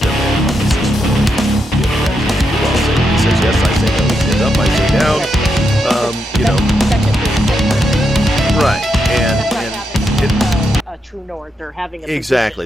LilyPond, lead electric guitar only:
\new Staff \with { instrumentName = "Lead electric guitar" } { \time 4/4 \key cis \minor \tempo 4 = 133 r1 | r1 | r8 cis''4 cis''4 e''8 cis''8 b'8 | cis''4 r2. |
r8 cis''4 cis''4 e''8 gis''8 e''8 | e''4 r2. | }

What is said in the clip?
Their moral compass is what do I think the other guy's going to do? I'll say he says yes, I say no. He says up, I say down. Right. Um, you That- know, that's just being contrarian. right? And That's not and having a, it, uh, a true north or having a exactly.